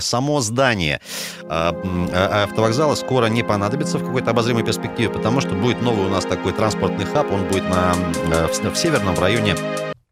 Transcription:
0.99 F3 G#3 C4 G#4 C5
4.26 A#4
7.53 D#3 C5 D#5, closed hi-hat
7.73 closed hi-hat
7.93 closed hi-hat
8.14 C5, closed hi-hat
8.34 closed hi-hat
8.55 closed hi-hat
8.75 D#5, closed hi-hat
8.86 closed hi-hat
8.96 closed hi-hat
9.16 closed hi-hat
9.36 closed hi-hat
9.57 closed hi-hat
9.77 closed hi-hat

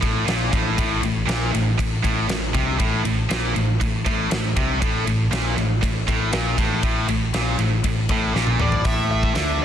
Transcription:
0.01 A1 A2, kick, ride
0.26 A#1 A#2, snare, ride
0.52 A1 A2, kick, ride
0.78 A1 A2, kick, ride
1.02 A1 A2, ride
1.27 A#1 A#2, snare, ride
1.54 A1 A2, ride
1.78 A1 A2, kick, ride
2.03 A1 A2, kick, ride
2.29 A1 A2, snare, ride
2.54 C2 C3, kick, ride
2.79 A1 A2, kick, ride
3.04 A1 A2, ride
3.30 A#1 A#2, snare, ride
3.55 A1 A2, ride
3.81 A1 A2, kick, ride
4.06 A1 A2, kick, ride
4.30 A1 A2, snare, ride
4.56 C2 C3, kick, ride
4.81 A1 A2, kick, ride
5.06 A1 A2, ride
5.31 A#1 A#2, snare, ride
5.57 A1 A2, ride
5.82 A1 A2, kick, ride
6.08 A1 A2, kick, ride
6.33 A#1 A#2, snare, ride
6.58 A1 A2, kick, ride
6.83 A1 A2, kick, ride
7.07 A1 A2, ride
7.34 A#1 A#2, snare, ride
7.58 A1 A2, ride
7.84 A1 A2, kick, ride
8.09 A1 A2, kick, ride
8.35 A#1 A#2, snare
8.47 high tom
8.59 A1 A2 D5, mid tom
8.72 floor tom
8.85 A1 A2 E5, kick, open hi-hat
9.11 E5
9.23 kick
9.35 D2 D3, snare, open hi-hat

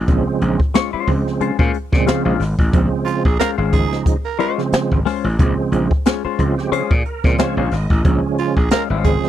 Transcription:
0.08 A#1 C#3 F3 G#3 C4, kick, closed hi-hat
0.41 A#1, closed hi-hat
0.60 kick
0.74 G#3 C#4 F4 C#5, snare, closed hi-hat
0.93 G#3 C#4 F4 C5, muted slap bass stroke
1.07 C#2 C#3 F3 G#3 C4, kick, open hi-hat
1.28 snare
1.40 G#3 C#4 F4 C5, muted slap bass stroke, closed hi-hat
1.59 A#2 G#3 C#4 F4 C5, kick
1.74 closed hi-hat
1.92 A#2 C#3 F3 G#3 C4, kick, snare
2.07 G#3 C#4 F4 C5, snare, closed hi-hat
2.25 A#1 G#3 C#4 F4 C5
2.40 G#1, snare, open hi-hat
2.59 A1, kick
2.72 A#1 C#3 F3 G#3 C4, kick, closed hi-hat
3.05 F4, closed hi-hat
3.25 A#1 G#4, kick
3.40 G#3 C#4 F4 A#4 C5, snare, closed hi-hat
3.58 G#1 G#3 C#4 F4 C5
3.73 C#3 F3 G#3 D#4 G#4, kick, closed hi-hat
3.92 snare
4.06 kick, closed hi-hat
4.25 A#4
4.39 G#3 C#4 F4 A#4 C5, closed hi-hat
4.58 C#3 F3 G#3 C4, snare
4.72 muted slap bass stroke, snare, closed hi-hat
4.92 G#1, kick
5.05 G#3 C#4 F4 C5, snare, open hi-hat
5.24 A1
5.39 A#1 C#3 F3 G#3 C4, kick, closed hi-hat
5.72 A#1, closed hi-hat
5.91 kick
6.05 G#3 C#4 F4 C#5, snare, closed hi-hat
6.25 G#3 C#4 F4 C5, muted slap bass stroke
6.39 C#2 C#3 F3 G#3 C4 F4, kick, closed hi-hat
6.58 G4, snare
6.72 G#3 C#4 F4 G#4 C5, muted slap bass stroke, closed hi-hat
6.91 A#2, kick
7.06 A#4, closed hi-hat
7.24 A#2 C#3 F3 G#3 C4, kick, snare
7.38 G#3 C#4 F4 C5 C#5, snare, closed hi-hat
7.57 A#1 G#3 C#4 F4 C5
7.71 G#1 D#5, snare, open hi-hat
7.90 A1, kick
8.04 A#1 C#3 F3 G#3 C#4, kick, closed hi-hat
8.38 F4, closed hi-hat
8.57 A#1 G#4, kick
8.71 G#3 C#4 F4 A#4 C5, muted slap bass stroke, snare, closed hi-hat
8.90 G#1 G#3 C#4 F4 C5
9.04 C#3 F3 G#3 C4 G#4, kick, closed hi-hat
9.24 snare

